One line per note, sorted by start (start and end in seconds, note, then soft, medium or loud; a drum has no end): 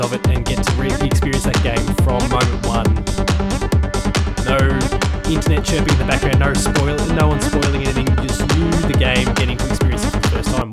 0.00 0.23 G3 medium
0.00 0.05 G#3 medium
0.00 0.23 D4 medium
0.00 cross-stick soft
0.00 open hi-hat loud
0.14 0.16 G#3 medium
0.14 closed hi-hat medium
0.24 0.31 G3 medium
0.24 10.62 G3 medium
0.24 10.62 D4 medium
0.24 kick loud
0.24 closed hi-hat medium
0.35 0.41 G1 medium
0.35 0.38 G3 medium
0.35 closed hi-hat soft
0.46 0.52 G1 loud
0.46 0.49 G3 loud
0.46 cross-stick soft
0.46 open hi-hat loud
0.57 0.63 G1 medium
0.57 0.61 G3 loud
0.57 closed hi-hat medium
0.68 0.74 F3 medium
0.68 kick loud
0.68 cross-stick medium
0.68 clap loud
0.68 closed hi-hat medium
0.79 0.85 G1 medium
0.79 0.91 G3 medium
0.79 closed hi-hat soft
0.90 0.96 G1 loud
0.90 0.96 D4 loud
0.90 open hi-hat loud
1.00 1.07 G1 medium
1.00 1.05 G4 medium
1.00 cross-stick soft
1.00 closed hi-hat medium
1.11 1.16 G3 medium
1.11 kick loud
1.11 closed hi-hat medium
1.22 1.28 G1 medium
1.22 1.25 G3 medium
1.22 cross-stick medium
1.22 closed hi-hat soft
1.33 1.39 G1 loud
1.33 1.37 G3 medium
1.33 open hi-hat loud
1.44 1.50 G1 medium
1.44 1.48 G#3 loud
1.44 closed hi-hat medium
1.55 1.61 G3 medium
1.55 kick loud
1.55 cross-stick soft
1.55 clap loud
1.55 closed hi-hat medium
1.66 1.72 G1 medium
1.66 1.68 G3 medium
1.66 closed hi-hat soft
1.77 1.83 F1 loud
1.77 1.79 G3 loud
1.77 cross-stick medium
1.77 open hi-hat loud
1.87 1.93 G1 medium
1.87 1.92 G3 loud
1.87 closed hi-hat medium
1.98 2.05 F3 medium
1.98 kick loud
1.98 closed hi-hat medium
2.09 2.15 G1 medium
2.09 2.22 G3 medium
2.09 cross-stick soft
2.09 closed hi-hat soft
2.20 2.26 G1 loud
2.20 2.27 D4 loud
2.20 open hi-hat loud
2.31 2.37 G1 medium
2.31 2.35 G4 medium
2.31 cross-stick medium
2.31 closed hi-hat medium
2.42 2.46 G3 medium
2.42 kick loud
2.42 clap loud
2.53 2.59 G1 medium
2.53 2.55 G3 medium
2.53 closed hi-hat soft
2.63 2.70 G1 loud
2.63 2.68 G3 medium
2.63 cross-stick soft
2.63 open hi-hat loud
2.74 2.80 G1 medium
2.74 2.79 G#3 loud
2.74 closed hi-hat medium
2.85 2.92 G3 medium
2.85 kick loud
2.85 cross-stick medium
2.85 closed hi-hat medium
2.96 3.02 G1 medium
2.96 2.99 G3 medium
2.96 closed hi-hat soft
3.07 3.13 G1 loud
3.07 3.10 G3 loud
3.07 open hi-hat loud
3.18 3.24 G1 loud
3.18 3.22 G3 loud
3.18 cross-stick soft
3.18 closed hi-hat medium
3.29 3.35 F3 medium
3.29 kick loud
3.29 clap loud
3.29 closed hi-hat medium
3.40 3.46 G1 medium
3.40 3.52 G3 medium
3.40 cross-stick medium
3.40 closed hi-hat soft
3.50 3.57 G1 loud
3.50 3.57 D4 loud
3.50 open hi-hat loud
3.61 3.67 G1 medium
3.61 3.66 G4 medium
3.61 closed hi-hat medium
3.72 3.77 G3 medium
3.72 kick loud
3.72 cross-stick soft
3.72 closed hi-hat medium
3.83 3.89 G1 medium
3.83 3.86 G3 medium
3.83 closed hi-hat soft
3.94 4.00 G1 loud
3.94 3.98 G3 medium
3.94 cross-stick medium
3.94 open hi-hat loud
4.05 4.11 G1 medium
4.05 4.09 G#3 loud
4.05 closed hi-hat medium
4.16 4.22 G3 medium
4.16 kick loud
4.16 clap loud
4.27 4.33 G1 medium
4.27 4.29 G3 medium
4.27 cross-stick soft
4.27 closed hi-hat soft
4.37 4.43 G1 loud
4.37 4.40 G3 loud
4.37 open hi-hat loud
4.48 4.54 G1 medium
4.48 4.53 G3 loud
4.48 cross-stick medium
4.48 closed hi-hat medium
4.59 4.66 F3 medium
4.59 kick loud
4.59 closed hi-hat medium
4.70 4.76 G1 medium
4.70 4.82 G3 medium
4.70 closed hi-hat soft
4.81 4.87 G1 loud
4.81 4.88 D4 loud
4.81 cross-stick soft
4.81 open hi-hat loud
4.92 4.98 G1 medium
4.92 4.96 G4 medium
4.92 closed hi-hat medium
5.03 5.07 G3 medium
5.03 kick loud
5.03 cross-stick medium
5.03 clap loud
5.03 closed hi-hat medium
5.13 5.20 G1 medium
5.13 5.16 G3 medium
5.13 closed hi-hat soft
5.24 5.30 F1 loud
5.24 5.29 G3 medium
5.24 open hi-hat loud
5.35 5.41 G1 medium
5.35 5.40 G#3 loud
5.35 cross-stick soft
5.35 closed hi-hat medium
5.46 5.53 G3 medium
5.46 kick loud
5.46 closed hi-hat medium
5.57 5.63 G1 medium
5.57 5.60 G3 medium
5.57 cross-stick medium
5.57 closed hi-hat soft
5.68 5.74 G1 loud
5.68 5.70 G3 loud
5.68 open hi-hat loud
5.79 5.85 G1 loud
5.79 5.83 G3 loud
5.79 closed hi-hat medium
5.90 5.96 F3 medium
5.90 kick loud
5.90 cross-stick soft
5.90 clap loud
5.90 closed hi-hat medium
6.00 6.06 G1 medium
6.00 6.13 G3 medium
6.00 closed hi-hat soft
6.11 6.17 G1 loud
6.11 6.18 D4 loud
6.11 cross-stick medium
6.11 open hi-hat loud
6.22 6.28 G1 medium
6.22 6.27 G4 medium
6.22 closed hi-hat medium
6.33 6.37 G3 medium
6.33 kick loud
6.33 closed hi-hat medium
6.44 6.50 G1 medium
6.44 6.47 G3 medium
6.44 cross-stick soft
6.44 closed hi-hat soft
6.55 6.61 G1 loud
6.55 6.57 G3 medium
6.55 open hi-hat loud
6.66 6.72 G1 medium
6.66 6.70 G#3 medium
6.66 cross-stick medium
6.66 closed hi-hat medium
6.77 6.79 B3 loud
6.77 kick loud
6.77 clap loud
6.77 closed hi-hat medium
6.87 6.93 G1 medium
6.87 6.92 G3 medium
6.87 closed hi-hat soft
6.98 7.04 G1 loud
6.98 7.05 G#3 medium
6.98 cross-stick soft
6.98 open hi-hat loud
7.09 7.15 G1 loud
7.09 7.16 B3 medium
7.09 closed hi-hat medium
7.20 7.27 G3 medium
7.20 kick loud
7.20 closed hi-hat medium
7.31 7.37 G#1 medium
7.31 7.43 G#3 medium
7.31 closed hi-hat soft
7.42 7.48 G#1 loud
7.42 7.48 D#4 loud
7.42 cross-stick soft
7.42 open hi-hat loud
7.53 7.59 G#1 medium
7.53 7.57 G#3 medium
7.53 closed hi-hat medium
7.63 7.68 G#3 medium
7.63 kick loud
7.63 cross-stick medium
7.63 clap loud
7.63 closed hi-hat medium
7.74 7.80 G#1 medium
7.74 7.79 G#3 medium
7.74 closed hi-hat soft
7.85 7.91 G#1 loud
7.85 7.90 G#3 medium
7.85 open hi-hat loud
7.96 8.02 G#1 medium
7.96 8.01 A#3 loud
7.96 cross-stick soft
7.96 closed hi-hat soft
8.07 8.14 G#3 medium
8.07 kick loud
8.07 closed hi-hat medium
8.18 8.24 G#1 medium
8.18 8.20 G#3 medium
8.18 cross-stick medium
8.18 closed hi-hat soft
8.29 8.35 G#1 medium
8.29 8.31 G#3 loud
8.29 open hi-hat loud
8.40 8.46 G#1 medium
8.40 8.44 G#3 loud
8.40 closed hi-hat medium
8.50 8.57 G3 medium
8.50 kick loud
8.50 cross-stick soft
8.50 clap loud
8.50 closed hi-hat medium
8.61 8.67 G#1 medium
8.61 8.74 G#3 medium
8.61 closed hi-hat soft
8.72 8.78 D#1 loud
8.72 8.79 D#4 loud
8.72 cross-stick medium
8.72 open hi-hat loud
8.83 8.89 G#1 medium
8.83 8.87 G#3 medium
8.83 closed hi-hat medium
8.94 8.98 G#3 medium
8.94 kick loud
8.94 closed hi-hat medium
9.05 9.11 G#1 medium
9.05 9.09 G#3 medium
9.05 cross-stick soft
9.05 closed hi-hat soft
9.16 9.22 G#1 medium
9.16 9.20 G#3 medium
9.16 open hi-hat loud
9.27 9.33 G#1 loud
9.27 9.31 A#3 loud
9.27 cross-stick medium
9.27 closed hi-hat medium
9.37 9.44 G#3 medium
9.37 kick loud
9.37 clap loud
9.37 closed hi-hat medium
9.48 9.54 G#1 medium
9.48 9.51 G#3 medium
9.48 closed hi-hat soft
9.59 9.65 G#1 loud
9.59 9.62 G#3 loud
9.59 cross-stick soft
9.59 open hi-hat loud
9.70 9.76 G#1 medium
9.70 9.74 G#3 loud
9.70 closed hi-hat medium
9.81 9.87 G3 medium
9.81 kick loud
9.81 cross-stick medium
9.81 closed hi-hat medium
9.92 9.98 G#1 medium
9.92 10.04 G#3 medium
9.92 closed hi-hat soft
10.03 10.09 G#1 loud
10.03 10.09 D#4 loud
10.03 open hi-hat loud
10.13 10.20 G#1 medium
10.13 10.18 G#3 medium
10.13 cross-stick soft
10.13 closed hi-hat medium
10.24 10.29 G#3 medium
10.24 kick loud
10.24 clap loud
10.24 closed hi-hat medium
10.35 10.41 G#1 medium
10.35 10.40 G#3 medium
10.35 cross-stick medium
10.35 closed hi-hat soft
10.46 10.52 G#1 loud
10.46 10.50 G#3 medium
10.46 open hi-hat loud
10.57 10.62 G#1 medium
10.57 10.61 A#3 loud
10.57 closed hi-hat medium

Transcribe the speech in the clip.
of it and get to re- experience that game from moment one. No internet chirping in the background, no spoil, no one spoiling anything. Just you, the game, getting to experience it for the first time.